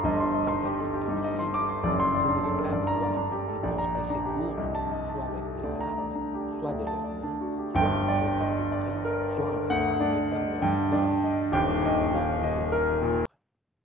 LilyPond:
<<
  \new Staff \with { instrumentName = "Grand piano" } { \time 6/8 \key g \minor \tempo 4. = 65 << { r2 r8 d'''16 r16 | r16 c'''8 r4 bes''8 r8. | r16 bes''8 r4 a''8 r8. | r16 bes''8 r4 a''8 r8. |
g''8. r2 r16 | fis''8. r8. g''8. r8. | g''8. r2 r16 | } \\ { ees''16 c'''16 ees''16 c'''16 g'16 a'16 g'16 g16 ees''16 c'''8 c'''16 | d''8 d''16 c'''16 a'16 bes'16 d''8 d''16 bes''16 g'16 a'16 | d''8 d''16 bes''16 g'16 a'16 ees''8 ees''16 a''16 g'16 a'16 | d''8 d''16 bes''16 g'16 a'16 d''8 d''16 a''16 fis'16 g'16 |
r8 d''8 ees''8 d''8 bes'8 d8 | r8 d''8 ees''8 r8 d''8 ees''8 | r8 ees''8 f''8 ees''8 bes'8 bes,8 | } >> }
  \new Staff \with { instrumentName = "Grand piano" } { \clef bass \time 6/8 \key g \minor <g,, g,>8. ees'8 r8 ees'8 r8. | <fis,, fis,>8. d'8 r16 g,8. d'8 r16 | bes,,8. d'8 r16 c,8. ees'8 r16 | d,8. d'8 r16 d,8. d'8 r16 |
<g,, g,>2. | d,8 d'8. r16 g,8 d'8. r16 | <ees,, ees,>2. | }
>>